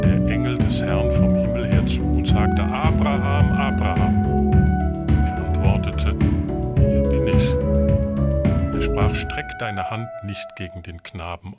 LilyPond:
<<
  \new Staff \with { instrumentName = "Soft synth lead" } { \time 4/4 \key cis \phrygian \tempo 4 = 107 d''8 e''8 d''2~ d''8 r8 | fis''8 gis''8 e''8 fis''8 fis''2 | fis''8 e''8 fis''8 e''2 r8 | cis''8 b'4 cis''4 d''8 e''4 |
fis''4. e''4. r4 | }
  \new Staff \with { instrumentName = "FM electric piano" } { \time 4/4 \key cis \phrygian <b d' fis'>4 r2 r8 <b d' fis'>16 r16 | <gis e' fis'>4 r2 r8 <gis e' fis'>16 r16 | <d' e' fis'>4 r2 r8 <d' e' fis'>16 r16 | <cis' e' gis'>4 r2 r8 <cis' e' gis'>16 r16 |
r1 | }
  \new Staff \with { instrumentName = "Synth arpeggio sound" } { \time 4/4 \key cis \phrygian fis8 d'8 b8 fis'8 fis8 d'8 b8 fis'8 | fis8 e'8 gis8 fis'8 fis8 e'8 gis8 fis'8 | fis8 e'8 d'8 fis'8 fis8 e'8 d'8 fis'8 | gis8 e'8 cis'8 gis'8 gis8 e'8 cis'8 gis'8 |
r1 | }
  \new Staff \with { instrumentName = "Analog synth pad" } { \clef bass \time 4/4 \key cis \phrygian << { fis'1~ | fis'1 | e'1 | e'1 |
r1 | } \\ { <fis b d'>1 | <e gis b>1 | <d fis a>1 | <cis e gis>1 |
r1 | } >> }
  \new Staff \with { instrumentName = "FM bass" } { \clef bass \time 4/4 \key cis \phrygian b,,4 b,,8 cis,8. r16 b,,8 cis,8 d,8 | e,4 e,8 fis,8. r16 e,8 fis,8 cis,8 | d,4 d,8 e,8. r16 d,8 e,8 b,,8 | cis,4 cis,8 d,8. r16 cis,8 e,8 a,,8 |
r1 | }
  \new DrumStaff \with { instrumentName = "Drums" } \drummode { \time 4/4 <hh bd>16 hh16 hh16 hh16 <hh bd sn>16 hh16 hh16 hh16 <hh bd>16 hh16 hh16 hh16 <hh bd sn>16 hh16 hh16 hh16 | <hh bd>16 hh16 hh16 hh16 <hh bd sn>16 hh16 hh16 hh16 <hh bd>16 hh16 hh16 hh16 <hh bd sn>16 hh16 hh16 hh16 | <hh bd>16 hh16 hh16 hh16 <hh bd sn>16 hh16 hh16 hh16 <hh bd>16 hh16 hh16 hh16 <hh bd sn>16 hh16 hh16 hh16 | <hh bd>16 hh16 hh16 hh16 <hh bd sn>16 hh16 hh16 hh16 <hh bd>16 hh16 hh16 hh16 <hh bd sn>16 hh16 hh16 hh16 |
<bd sn>4 r4 r4 r4 | }
>>